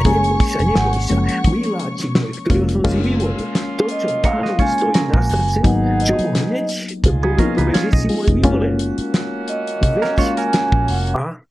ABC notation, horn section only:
X:1
M:4/4
L:1/8
Q:"Swing 16ths" 1/4=86
K:F#
V:1 name="Horn section"
z8 | [A,CE]6- [A,CE] z | [B,DG]3 z [DEG]3 z | [A,CF]8 |]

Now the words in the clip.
neboj sa, neboj sa. Miláčik môj, ktorého som si vyvolil. To, čo pánovi stojí na srdce, čo mu hneď povie prvé, že si môj vyvolený. Veď a